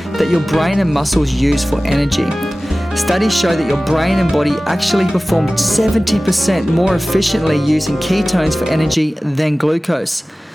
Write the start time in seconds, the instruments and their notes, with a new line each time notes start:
Already playing: upright bass F2
0.05 grand piano G3 G#3 D#4
0.14 tenor saxophone A#4, high bongo, maracas
0.33 grand piano G3 G#3 D#4, high bongo, high conga, high timbale, low timbale, short guiro, maracas
0.44 grand piano G3 G#3 D#4
0.53 upright bass C2, tenor saxophone G#4, high bongo, high conga, low conga, high timbale, short guiro, claves, maracas
0.73 high bongo, long guiro, maracas
0.93 high conga, maracas
1.12 upright bass A#1, high bongo, low bongo, high conga, high timbale, low timbale, short guiro, claves, maracas
1.32 high bongo, high conga, short guiro, maracas
1.52 grand piano G#3 C4 D4, high bongo, high conga, high timbale, long guiro, maracas
1.71 high bongo, high conga, high timbale, maracas
1.91 tenor saxophone A#4, high bongo, high conga, high timbale, low timbale, short guiro, claves, maracas
2.11 upright bass F2, grand piano G#3 C4 D4, tenor saxophone G4, high bongo, high conga, short guiro, maracas
2.31 tenor saxophone G#4, high bongo, high conga, high timbale, long guiro, claves, maracas
2.42 grand piano G#3 C4 D4
2.51 upright bass F2, tenor saxophone C4, high conga, high timbale, maracas
2.62 grand piano G#3 C4 D4
2.70 upright bass D#2, tenor saxophone F4, high bongo, low bongo, high conga, low timbale, short guiro, maracas
2.90 grand piano G#3 C4 D4, tenor saxophone G#4, high bongo, high timbale, short guiro, maracas
3.10 tenor saxophone G4, high bongo, high conga, high timbale, long guiro, claves, maracas
3.20 grand piano G3 C#4 F4
3.30 tenor saxophone F4, high bongo, high conga, maracas
3.49 grand piano G3 C#4 F4, tenor saxophone D#4, high bongo, high conga, high timbale, low timbale, short guiro, maracas
3.60 grand piano G3 C#4 G4
3.69 upright bass C2, tenor saxophone D4, high bongo, high conga, low conga, high timbale, short guiro, claves, maracas
3.89 grand piano A#3 C#4 E4, tenor saxophone E4, high bongo, high conga, long guiro, maracas
4.09 tenor saxophone F4, high conga, maracas
4.29 upright bass F2, tenor saxophone E4, high bongo, low bongo, high conga, high timbale, low timbale, short guiro, claves, maracas
4.49 tenor saxophone D4, high bongo, high conga, short guiro, maracas
4.69 grand piano G#3 D#4 G4, tenor saxophone D#4, high bongo, high conga, high timbale, long guiro, maracas
4.89 tenor saxophone F4, high bongo, high conga, high timbale, maracas
5.09 tenor saxophone D#4, high bongo, high conga, high timbale, low timbale, short guiro, claves, maracas
5.28 upright bass A#1, grand piano G#3 D#4 G4, tenor saxophone C4, high bongo, high conga, short guiro, maracas
5.48 tenor saxophone D4, high bongo, high conga, high timbale, long guiro, claves, maracas
5.59 grand piano G#3 C4 D4, high conga
5.68 upright bass D2, tenor saxophone G#3, low timbale, maracas
5.75 grand piano G#3 C4 F4, low conga
5.88 upright bass D#2, high bongo, low bongo, low conga, low timbale, short guiro, maracas
6.01 low conga
6.08 grand piano G#3 C4 D4, high bongo, low timbale, short guiro, maracas
6.14 low conga
6.27 high bongo, high conga, high timbale, long guiro, claves, maracas
6.37 grand piano F3 G3 C#4
6.48 high conga, maracas
6.67 grand piano F3 G3 A#3, high bongo, high conga, high timbale, low timbale, short guiro, maracas
6.78 grand piano F3 G3 D#4
6.87 upright bass A#1, trombone A#2, tenor saxophone C#3, low conga, high timbale, short guiro, claves, maracas
7.07 trombone C#3, tenor saxophone F3, high bongo, high conga, long guiro, maracas
7.27 trombone D#3, tenor saxophone G3, high conga, high timbale, maracas
7.47 upright bass G#1, trombone C#3, tenor saxophone F3, high bongo, low bongo, high conga, high timbale, low timbale, short guiro, claves, maracas
7.66 trombone C3, tenor saxophone D#3, high conga, short guiro, maracas
7.86 trombone C3, tenor saxophone F3, grand piano F#3 A#3 C4, high bongo, high conga, high timbale, long guiro, maracas
8.06 trombone D#3, tenor saxophone F#3, high conga, maracas
8.26 high bongo, high conga, high timbale, low timbale, short guiro, claves, maracas
8.45 upright bass D#2, trombone C3, tenor saxophone F3, grand piano F#3 A#3 C4, high bongo, high conga, high timbale, short guiro, maracas
8.66 high bongo, high conga, high timbale, long guiro, claves, maracas
8.76 grand piano F#3 A#3 C4
8.85 upright bass C#2, trombone C3, tenor saxophone D#3, high bongo, high conga, maracas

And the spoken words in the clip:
that your brain and muscles use for energy. Studies show that your brain and body actually perform 70% more efficiently using ketones for energy than glucose.